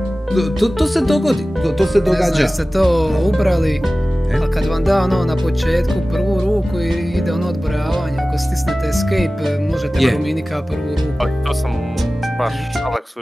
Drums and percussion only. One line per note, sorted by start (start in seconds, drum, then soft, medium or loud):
0.05 closed hi-hat soft
0.30 closed hi-hat soft
0.56 kick soft
0.56 cross-stick medium
0.56 closed hi-hat soft
0.81 kick medium
0.81 closed hi-hat soft
1.06 closed hi-hat soft
1.31 cross-stick soft
1.31 closed hi-hat soft
1.56 kick soft
1.56 closed hi-hat soft
1.81 kick medium
1.81 cross-stick medium
1.81 closed hi-hat soft
2.07 closed hi-hat soft
2.32 closed hi-hat soft
2.58 kick soft
2.58 closed hi-hat soft
2.83 kick medium
2.83 cross-stick medium
2.83 closed hi-hat soft
3.08 closed hi-hat soft
3.33 closed hi-hat soft
3.59 kick soft
3.59 closed hi-hat soft
3.84 kick soft
3.84 cross-stick medium
3.84 closed hi-hat soft
4.11 closed hi-hat soft
4.35 closed hi-hat soft
4.61 kick soft
4.61 cross-stick medium
4.61 closed hi-hat soft
4.86 kick medium
4.86 closed hi-hat soft
5.12 closed hi-hat soft
5.37 cross-stick soft
5.37 closed hi-hat soft
5.63 kick soft
5.63 closed hi-hat soft
5.88 kick medium
5.88 cross-stick medium
5.88 closed hi-hat soft
6.14 closed hi-hat soft
6.39 closed hi-hat soft
6.65 kick soft
6.65 closed hi-hat soft
6.90 kick medium
6.90 cross-stick medium
6.90 closed hi-hat soft
7.16 closed hi-hat soft
7.42 closed hi-hat soft
7.66 kick soft
7.66 closed hi-hat soft
7.91 kick medium
7.91 cross-stick medium
7.91 closed hi-hat soft
8.17 closed hi-hat soft
8.42 closed hi-hat soft
8.67 kick soft
8.67 cross-stick medium
8.67 closed hi-hat soft
8.93 kick medium
8.93 closed hi-hat soft
9.18 closed hi-hat soft
9.44 cross-stick soft
9.44 closed hi-hat soft
9.69 kick soft
9.69 closed hi-hat soft
9.94 kick medium
9.94 cross-stick medium
9.94 closed hi-hat soft
10.21 closed hi-hat soft
10.46 closed hi-hat soft
10.71 kick soft
10.71 closed hi-hat soft
10.97 kick medium
10.97 cross-stick medium
10.97 closed hi-hat soft
11.22 closed hi-hat soft
11.47 closed hi-hat soft
11.73 kick soft
11.73 closed hi-hat soft
11.98 kick medium
11.98 cross-stick soft
11.98 closed hi-hat soft
11.98 shaker medium
12.23 closed hi-hat soft
12.23 shaker soft
12.49 closed hi-hat soft
12.73 kick soft
12.73 cross-stick medium
12.73 closed hi-hat soft
12.73 shaker medium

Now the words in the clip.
to, to, to se dogodi, to, to se Ne znam, događa. jeste to Ali- ubrali, E? a kad vam da ono na početku prvu ruku i ide ono odbrojavanje, ako stisnete escape e, možete Je. promijeniti kao prvu ruku. Ali to sam baš Mhm. Aleksu